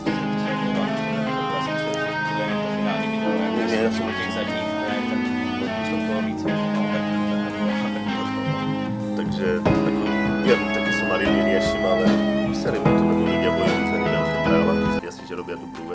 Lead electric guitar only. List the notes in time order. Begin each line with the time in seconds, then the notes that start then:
0.07 G#3
0.46 G#3
0.87 A3
1.27 C4
1.67 D#4
2.08 D#4
2.48 G#3
2.88 A3
4.07 C#4
4.48 D#4
4.88 B3
5.67 A3
6.48 G#3
6.90 G#3
7.69 C#4
8.08 C4
10.07 B4
10.48 C#5
10.87 C#5
11.26 E5
12.02 D#5
13.27 E5
13.68 F#5
14.06 E5
14.46 B4